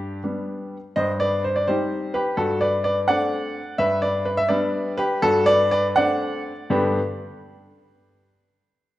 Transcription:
grand piano
Already playing: G2 D4 G4
0.24 G3 B3 D4
0.96 G2 C5 D#5
1.20 B4 D5
1.44 C5
1.56 D5
1.67 G3 C4 D#4 G4 C5
2.14 G4 B4
2.37 G2 F#4 A4
2.61 B4 D5
2.84 B4 D5
3.08 A3 C4 D4 D5 F#5
3.78 G2 B4 E5
4.02 B4 D5
4.25 B4
4.37 E5
4.49 G3 B3 D4 B4 D5
4.98 G4 B4
5.22 G2 F#4 A4
5.46 B4 D5
5.71 B4 D5
5.96 A3 C4 D4 D5 F#5
6.70 G2 D3 B3 D4 G4 B4 B5

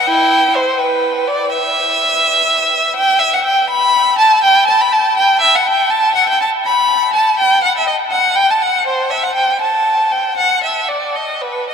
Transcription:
violin
0.07 E4 G5
0.56 C5
0.79 B4
1.28 D5
1.50 E5
2.96 G5
3.19 E5
3.33 F#5
3.45 G5
3.70 B5
4.18 A5
4.44 G5
4.67 A5
4.81 B5
4.92 A5
5.17 G5
5.41 E5
5.55 F#5
5.67 G5
5.90 A5
6.15 F#5
6.29 G5
6.41 A5
6.66 B5
7.13 A5
7.39 G5
7.64 F#5
7.77 E5
7.87 D#5
8.11 F#5
8.36 G5
8.51 A5
8.62 F#5
8.87 C5
9.10 E5
9.23 F#5
9.35 G5
9.62 A5
10.12 G5
10.37 F#5
10.64 E5
10.89 D5
11.16 D#5
11.42 B4
11.69 D#5

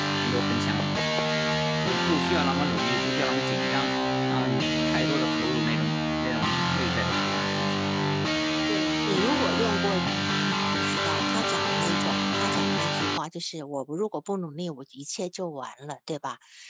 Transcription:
overdriven electric guitar
Already playing: G2 D3 G3
0.95 D#3 A#3 D#4
1.87 F2 C3 F3
2.77 C3 G3 C4
4.60 D#3 A#3 D#4
6.42 F2 C3 F3
7.11 G2 D3 G3
8.25 D#3 A#3 D#4
9.16 F2 C3 F3
10.07 G2 D3 G3
10.29 G2 D3 G3
10.52 G2 D3 G3
10.74 G2 D3 G3
10.97 G2 D3 G3
11.20 G2 D3 G3
11.42 G2 D3 G3
11.66 G2 D3 G3
11.88 G2 D3 G3
12.11 G2 D3 G3
12.33 G2 D3 G3
12.55 G2 D3 G3
12.78 G2 D3 G3
13.01 G2 D3 G3

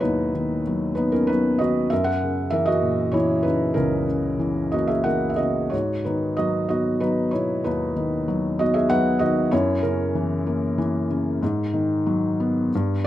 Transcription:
felt piano
Already playing: G#2 B2 D#3 F#3 B3 D#4 E4 F#4 C#5 D#5
0.00 D#2 D#4 B4
0.35 D#3
0.67 F#3
0.95 B3 D#4 B4
1.12 C#4 A#4
1.27 F#3 D#4 B4
1.59 D#3 F#4 D#5
1.90 F#2 A#4 E5
2.04 A#4 F#5
2.23 C#3
2.50 E3 A#4 E5
2.66 F#4 D#5
2.82 A#2
3.12 E3 E4 C#5
3.43 C#3 D#4 B4
3.74 C#2 C#4 A#4
4.08 C#3
4.39 E3
4.72 A#3 F#4 D#5
4.87 G#4 E5
5.04 E3 A#4 F#5
5.30 E5
5.36 F#4 D#5
5.40 C#3
5.70 G#2 F#4 C#5
6.04 D#3 D#4 B4
6.37 F#3 F#4 D#5
6.69 B3 F#4 D#5
7.00 F#3 D#4 B4
7.31 B2 E4 C#5
7.64 D#2 D#4 B4
7.96 D#3
8.28 F#3
8.59 B3 F#4 D#5
8.74 G#4 E5
8.89 F#3 B4 F#5
9.19 D#3 F#4 D#5
9.51 F#2 E4 C#5
9.83 C#3 C#4 A#4
10.15 E3
10.47 A#3
10.78 E3
11.11 C#3
11.42 G#2
11.74 D#3
12.07 F#3
12.40 B3
12.75 G2

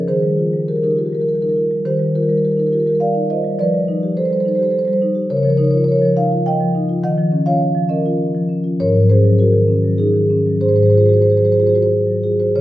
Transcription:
marimba
0.08 D#3 G#4 C5
0.23 G3
0.38 F4
0.53 G3
0.68 G4 A#4
0.76 G4 A#4
0.83 D#4 G4 A#4
0.90 G4 A#4
0.97 F4 G4 A#4
1.05 G4 A#4
1.13 G3 G4 A#4
1.20 G4 A#4
1.27 G4 A#4
1.34 G4 A#4
1.41 D#4 G4 A#4
1.48 G4 A#4
1.57 F4
1.71 G3
1.85 D#3 G4 C5
1.99 G3
2.15 F4 G4 A#4
2.23 G4 A#4
2.29 G3 G4 A#4
2.37 G4 A#4
2.44 G4 A#4
2.52 G4 A#4
2.57 D#4 G4 A#4
2.66 G4 A#4
2.72 F4 G4 A#4
2.80 G4 A#4
2.86 G3 G4 A#4
2.95 A#4
3.00 D5 F5
3.15 D#4
3.30 F4 C5 D#5
3.44 G3
3.59 F3 B4 D5
3.74 G3
3.88 D#4
4.03 G4
4.17 A4 C5
4.25 A4 C5
4.31 G3 A4 C5
4.40 A4 C5
4.45 D#4 A4 C5
4.55 G4 A4 C5
4.63 A4 C5
4.71 A4 C5
4.79 A4 C5
4.85 G3 A4 C5
4.93 C5
5.02 D#4
5.15 G4
5.30 C#3 A#4 C#5
5.37 A#4 C#5
5.43 F3 A#4 C#5
5.50 A#4 C#5
5.57 D#4 A#4 C#5
5.64 A#4 C#5
5.71 F4 A#4 C#5
5.78 A#4 C#5
5.84 C#5
5.89 A#4 C#5
5.96 A#4 C#5
6.02 F3 A#4 C#5
6.16 D#4 C#5 F5
6.32 F4
6.46 D#5 G5
6.61 F3
6.75 D#4
6.89 F4
7.03 D#3 D#5 F#5
7.18 F3
7.32 C#4
7.46 F4 C#5 F5
7.75 F3
7.89 C#4 A#4 D#5
8.06 F4
8.34 F3
8.49 C#4
8.64 F4
8.80 G#2 A#4 C#5
8.95 F#3
9.09 C#4 G#4 C5
9.24 F#3
9.39 F#4 A#4
9.53 D#3
9.68 C#4
9.84 F#3
9.98 D#4 G#4
10.14 D#3
10.30 C#4
10.46 F#3
10.61 G#2 G#4 C5
10.69 G#4 C5
10.76 F#3 G#4 C5
10.83 G#4 C5
10.90 G#4 C5
10.95 F4 C5
11.00 G#4
11.06 F#4 G#4 C5
11.14 G#4 C5
11.22 G#4 C5
11.30 G#4 C5
11.37 G#4 C5
11.43 F#3 G#4 C5
11.52 G#4 C5
11.58 F4 G#4 C5
11.67 G#4 C5
11.74 F#4 G#4 C5
11.82 C5
12.07 F#3
12.24 F4 G#4
12.40 F#4 C5
12.56 C#3 C#5

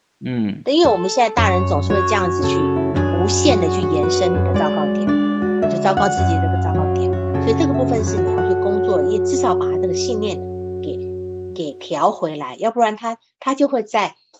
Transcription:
steel-string acoustic guitar
0.84 A4
1.37 F#2 C#5
1.90 F#3 C#5
2.24 C#4
2.42 C#3 A4
2.76 E4
2.94 F#2 F#3 D4 F#4 G#4
3.49 F#3 F#4
3.83 F#4
4.03 B4
4.34 F#2
4.54 G#3 D5
5.07 D4 D5
5.42 F#4
5.62 D3 E5
5.97 F#5
6.17 F#2
6.74 F#3
7.13 F#4
7.34 C#3 A4
7.74 E5
7.97 F#2
8.07 F#3
8.17 F#4
8.27 A4
8.38 F#5

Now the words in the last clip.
嗯。因为我们现在大人总是会这样子去无限的去延伸你的糟糕点，啊，就糟糕自己这个糟糕点。所以这个部分是你要去工作，也至少把他这个信念给给调回来，要不然他他就会在